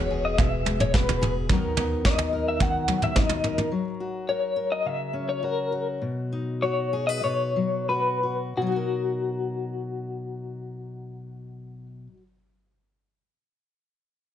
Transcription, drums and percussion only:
0.38 kick medium
0.38 floor tom medium
0.66 floor tom medium
0.80 mid tom medium
0.94 kick medium
0.94 snare medium
1.09 floor tom medium
1.22 mid tom medium
1.50 kick medium
1.50 floor tom medium
1.77 floor tom medium
2.05 kick medium
2.05 snare medium
2.18 floor tom medium
2.60 kick medium
2.60 floor tom medium
2.88 floor tom medium
3.02 mid tom medium
3.16 kick medium
3.16 snare medium
3.16 mid tom medium
3.29 floor tom medium
3.44 mid tom medium
3.58 mid tom medium

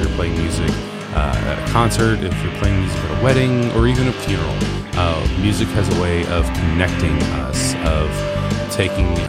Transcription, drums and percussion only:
0.03 kick loud
0.03 ride loud
0.36 ride medium
0.68 snare loud
0.68 ride medium
1.01 ride medium
1.17 kick medium
1.33 ride medium
1.67 ride medium
1.99 snare loud
1.99 ride medium
2.31 ride medium
2.64 kick loud
2.64 ride medium
2.96 ride medium
3.29 snare loud
3.29 ride medium
3.62 ride medium
3.79 kick medium
3.95 ride medium
4.28 ride medium
4.61 snare loud
4.61 ride medium
4.93 ride medium
5.25 kick loud
5.25 ride medium
5.58 ride medium
5.91 snare loud
5.91 ride loud
6.23 ride medium
6.39 kick medium
6.55 ride medium
6.88 ride medium
7.20 snare medium
7.20 ride medium
7.53 ride medium
7.86 kick loud
7.86 ride medium
8.18 ride medium
8.50 snare loud
8.50 ride medium
8.83 ride medium
9.00 kick loud
9.16 ride medium

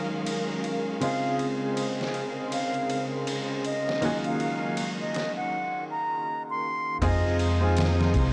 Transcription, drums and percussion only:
0.27 ride medium
0.64 ride medium
1.01 ride medium
1.39 ride medium
1.77 ride medium
2.01 snare soft
2.14 ride medium
2.52 ride medium
2.74 ride soft
2.90 ride medium
3.27 ride medium
3.65 ride medium
3.89 snare soft
4.02 ride medium
4.24 ride soft
4.40 ride medium
4.77 ride medium
5.14 snare medium
5.14 ride medium
7.02 kick loud
7.02 ride medium
7.39 ride medium
7.77 snare loud
7.77 ride medium
8.01 snare soft
8.14 kick loud
8.14 ride medium

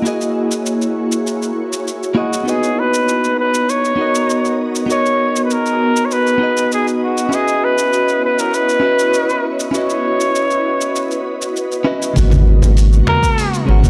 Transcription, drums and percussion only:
0.06 shaker soft
0.21 shaker soft
0.51 shaker medium
0.66 shaker soft
0.82 shaker soft
1.12 shaker medium
1.27 shaker soft
1.42 shaker soft
1.73 shaker medium
1.88 shaker soft
2.03 shaker soft
2.33 shaker medium
2.48 shaker soft
2.63 shaker soft
2.94 shaker medium
3.09 shaker medium
3.24 shaker soft
3.54 shaker medium
3.69 shaker soft
3.85 shaker soft
4.15 shaker medium
4.30 shaker soft
4.45 shaker soft
4.75 shaker medium
4.90 shaker soft
5.06 shaker soft
5.36 shaker medium
5.51 shaker soft
5.66 shaker soft
5.96 shaker medium
6.11 shaker soft
6.27 shaker soft
6.57 shaker medium
6.72 shaker soft
6.88 shaker soft
7.18 shaker medium
7.32 shaker soft
7.48 shaker soft
7.78 shaker medium
7.93 shaker soft
8.09 shaker soft
8.39 shaker medium
8.54 shaker soft
8.69 shaker soft
8.99 shaker medium
9.14 shaker soft
9.29 shaker soft
9.60 shaker medium
9.74 shaker soft
9.90 shaker soft
10.20 shaker medium
10.35 shaker soft
10.51 shaker soft
10.81 shaker medium
10.96 shaker soft
11.11 shaker soft
11.42 shaker medium
11.57 shaker soft
11.72 shaker soft
12.02 shaker medium
12.16 kick loud
12.16 open hi-hat medium
12.16 shaker medium
12.31 mid tom medium
12.31 open hi-hat soft
12.31 high conga medium
12.31 shaker soft
12.47 high bongo soft
12.62 open hi-hat soft
12.62 low conga loud
12.62 shaker medium
12.77 open hi-hat medium
12.77 shaker medium
12.93 shaker soft
13.07 finger snap medium
13.07 mid tom medium
13.07 high conga medium
13.23 kick loud
13.23 open hi-hat soft
13.23 shaker medium
13.38 open hi-hat medium
13.38 shaker medium
13.53 open hi-hat soft
13.53 shaker soft
13.69 high bongo medium
13.83 kick medium
13.83 open hi-hat soft
13.83 high conga medium
13.83 shaker medium

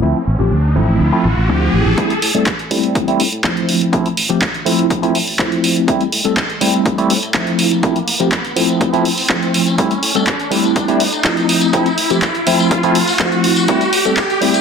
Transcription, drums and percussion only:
1.98 kick loud
1.98 closed hi-hat medium
2.10 closed hi-hat soft
2.22 open hi-hat loud
2.34 closed hi-hat soft
2.34 tambourine medium
2.46 kick loud
2.46 clap loud
2.46 closed hi-hat medium
2.59 closed hi-hat soft
2.71 open hi-hat loud
2.83 closed hi-hat soft
2.83 tambourine medium
2.95 kick loud
2.95 closed hi-hat loud
3.07 closed hi-hat soft
3.07 tambourine soft
3.20 open hi-hat loud
3.32 closed hi-hat soft
3.32 tambourine medium
3.44 kick loud
3.44 clap loud
3.44 closed hi-hat medium
3.57 closed hi-hat soft
3.69 open hi-hat loud
3.81 closed hi-hat soft
3.81 tambourine medium
3.93 kick loud
3.93 closed hi-hat medium
3.93 tambourine medium
4.05 closed hi-hat soft
4.05 tambourine soft
4.17 open hi-hat loud
4.30 closed hi-hat soft
4.30 tambourine medium
4.42 kick loud
4.42 clap loud
4.42 closed hi-hat medium
4.54 closed hi-hat soft
4.66 open hi-hat loud
4.78 closed hi-hat soft
4.78 tambourine medium
4.90 kick loud
4.90 closed hi-hat medium
4.90 tambourine medium
5.02 closed hi-hat soft
5.02 tambourine soft
5.15 open hi-hat loud
5.27 open hi-hat medium
5.27 tambourine medium
5.39 kick loud
5.39 clap loud
5.39 closed hi-hat medium
5.52 closed hi-hat soft
5.52 tambourine soft
5.64 open hi-hat loud
5.76 closed hi-hat soft
5.76 tambourine medium
5.88 kick loud
5.88 closed hi-hat medium
6.01 closed hi-hat soft
6.01 tambourine soft
6.12 open hi-hat loud
6.25 closed hi-hat soft
6.25 tambourine medium
6.37 kick loud
6.37 clap loud
6.37 closed hi-hat medium
6.49 closed hi-hat soft
6.49 tambourine soft
6.61 open hi-hat loud
6.74 tambourine medium
6.86 kick loud
6.86 closed hi-hat medium
6.86 tambourine medium
6.98 closed hi-hat soft
6.98 tambourine soft
7.10 open hi-hat loud
7.22 closed hi-hat soft
7.22 tambourine medium
7.34 kick loud
7.34 clap loud
7.34 closed hi-hat medium
7.47 closed hi-hat soft
7.47 tambourine soft
7.59 open hi-hat loud
7.71 closed hi-hat soft
7.71 tambourine medium
7.83 kick loud
7.83 closed hi-hat medium
7.83 tambourine medium
7.96 closed hi-hat soft
7.96 tambourine soft
8.08 open hi-hat loud
8.20 closed hi-hat soft
8.20 tambourine medium
8.32 kick loud
8.32 clap loud
8.32 closed hi-hat medium
8.32 tambourine medium
8.44 closed hi-hat soft
8.44 tambourine soft
8.56 open hi-hat loud
8.69 tambourine medium
8.81 kick loud
8.81 closed hi-hat medium
8.81 tambourine medium
8.94 closed hi-hat soft
8.94 tambourine soft
9.05 open hi-hat loud
9.18 open hi-hat medium
9.18 tambourine medium
9.30 kick loud
9.30 clap loud
9.43 closed hi-hat soft
9.43 tambourine soft
9.54 open hi-hat loud
9.67 closed hi-hat soft
9.67 tambourine medium
9.78 kick loud
9.78 closed hi-hat medium
9.78 tambourine medium
9.91 closed hi-hat soft
9.91 tambourine soft
10.03 open hi-hat loud
10.15 closed hi-hat soft
10.15 tambourine medium
10.27 kick loud
10.27 clap loud
10.27 closed hi-hat medium
10.40 closed hi-hat soft
10.40 tambourine soft
10.52 open hi-hat loud
10.64 closed hi-hat soft
10.64 tambourine medium
10.76 kick loud
10.76 closed hi-hat medium
10.76 tambourine medium
10.88 closed hi-hat soft
10.88 tambourine soft
11.00 open hi-hat loud
11.13 closed hi-hat soft
11.13 tambourine medium
11.24 kick loud
11.24 clap loud
11.24 closed hi-hat medium
11.24 tambourine medium
11.37 closed hi-hat soft
11.37 tambourine soft
11.49 open hi-hat loud
11.61 closed hi-hat soft
11.61 tambourine medium
11.73 kick loud
11.73 closed hi-hat medium
11.73 tambourine medium
11.86 closed hi-hat soft
11.86 tambourine soft
11.98 open hi-hat loud
12.10 closed hi-hat soft
12.10 tambourine medium
12.22 kick loud
12.22 clap loud
12.22 closed hi-hat medium
12.22 tambourine medium
12.34 closed hi-hat soft
12.34 tambourine soft
12.47 open hi-hat loud
12.59 closed hi-hat soft
12.59 tambourine medium
12.71 kick loud
12.71 closed hi-hat loud
12.71 tambourine medium
12.83 closed hi-hat soft
12.83 tambourine soft
12.95 open hi-hat loud
13.08 open hi-hat medium
13.08 tambourine medium
13.19 kick loud
13.19 clap loud
13.19 closed hi-hat medium
13.19 tambourine medium
13.32 closed hi-hat soft
13.32 tambourine soft
13.44 open hi-hat loud
13.56 closed hi-hat soft
13.56 tambourine medium
13.68 kick loud
13.68 closed hi-hat medium
13.68 tambourine medium
13.81 closed hi-hat soft
13.81 tambourine soft
13.93 open hi-hat loud
14.06 tambourine medium
14.17 kick loud
14.17 clap loud
14.17 closed hi-hat medium
14.17 tambourine medium
14.30 closed hi-hat soft
14.30 tambourine soft
14.42 open hi-hat loud
14.54 closed hi-hat soft
14.54 tambourine medium

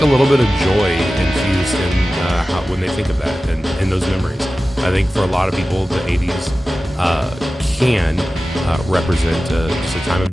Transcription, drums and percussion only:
0.04 kick loud
0.04 ride medium
0.24 snare loud
0.41 kick loud
0.41 ride medium
0.60 snare loud
0.70 kick medium
0.79 kick loud
0.79 ride medium
0.99 snare loud
1.17 kick loud
1.17 ride medium
1.36 snare loud
1.45 kick medium
1.53 kick loud
1.53 ride medium
1.73 snare loud
1.91 kick loud
1.91 ride medium
2.11 snare medium
2.30 kick loud
2.30 crash loud
2.48 snare loud
2.58 kick medium
2.67 kick medium
2.67 open hi-hat soft
2.87 snare loud
3.05 kick loud
3.05 open hi-hat soft
3.26 snare loud
3.43 kick loud
3.43 open hi-hat soft
3.64 snare loud
3.72 kick medium
3.82 kick medium
3.82 open hi-hat soft
4.01 snare loud
4.10 kick medium
4.20 kick medium
4.20 open hi-hat soft
4.39 snare loud
4.58 kick loud
4.58 open hi-hat medium
4.77 snare loud
4.95 kick loud
4.95 open hi-hat medium
5.15 snare loud
5.24 kick medium
5.33 kick medium
5.33 open hi-hat medium
5.52 snare loud
5.61 kick medium
5.70 kick medium
5.70 open hi-hat medium
5.90 snare loud
6.09 kick loud
6.09 open hi-hat medium
6.28 snare loud
6.46 kick loud
6.46 open hi-hat soft
6.66 snare loud
6.75 kick medium
6.85 kick medium
6.85 open hi-hat soft
7.04 snare medium
7.13 kick medium
7.22 kick medium
7.22 open hi-hat medium
7.41 snare loud
7.60 kick loud
7.60 open hi-hat medium
7.80 snare loud
7.98 kick medium
7.98 open hi-hat medium
8.18 snare medium
8.27 kick medium
8.36 kick medium
8.36 open hi-hat medium
8.55 snare loud
8.65 kick medium
8.74 kick medium
8.74 open hi-hat medium
8.94 snare loud
9.12 kick loud
9.12 open hi-hat medium
9.31 snare loud
9.49 kick medium
9.49 open hi-hat medium
9.70 snare loud
9.79 kick medium
9.87 kick medium
9.87 open hi-hat medium
10.07 snare loud
10.16 kick medium

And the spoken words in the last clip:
a little bit of joy infused in uh, how when they think of that and in those memories. I think for a lot of people, the 80s uh, can uh, represent uh, just a time of